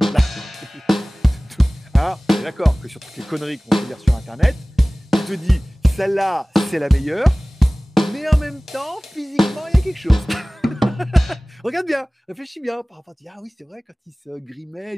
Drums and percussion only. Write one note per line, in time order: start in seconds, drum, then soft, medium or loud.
0.01 snare medium
0.18 kick loud
0.18 crash loud
0.36 snare soft
0.54 open hi-hat medium
0.89 snare medium
0.89 open hi-hat medium
1.24 kick medium
1.24 open hi-hat medium
1.60 kick loud
1.60 open hi-hat medium
1.95 kick medium
1.95 open hi-hat medium
2.29 snare loud
2.29 open hi-hat medium
2.65 kick loud
2.65 open hi-hat medium
3.01 open hi-hat medium
3.19 snare soft
3.36 open hi-hat soft
3.72 snare loud
3.72 open hi-hat medium
4.07 kick medium
4.07 open hi-hat medium
4.43 kick loud
4.43 open hi-hat medium
4.79 kick medium
4.79 open hi-hat medium
5.13 snare loud
5.13 open hi-hat medium
5.49 kick medium
5.49 open hi-hat medium
5.85 kick loud
5.85 open hi-hat medium
6.21 open hi-hat soft
6.56 snare loud
6.56 open hi-hat medium
6.91 kick medium
6.91 open hi-hat medium
7.26 kick loud
7.26 open hi-hat medium
7.62 kick medium
7.62 open hi-hat medium
7.97 snare loud
7.97 open hi-hat medium
8.32 kick loud
8.32 open hi-hat medium
8.68 open hi-hat medium
9.04 open hi-hat medium
9.39 snare loud
9.39 open hi-hat medium
9.74 kick medium
9.74 open hi-hat medium
10.10 kick loud
10.10 snare medium
10.28 snare medium
10.64 high tom medium
10.82 mid tom medium
11.16 kick loud
11.16 crash medium